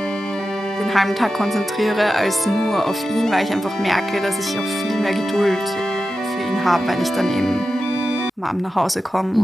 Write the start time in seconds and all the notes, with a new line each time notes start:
Already playing: G3 D4 D5 C6
0.38 G4 B5
1.24 D3 F#4 D5 A5
1.68 B4
2.08 E4 C5
2.48 D5
2.86 D4 E5
3.27 F#5
3.66 G3 E4 G5 B5
4.06 C6
4.46 D4 E5 D6
4.89 B5
5.34 G4 B5
5.76 C6
6.16 B3 F#4 D5 B5
6.98 E4 B5
7.21 D4
7.40 B3
7.61 C4
7.80 D4 B4 D6
8.20 F#4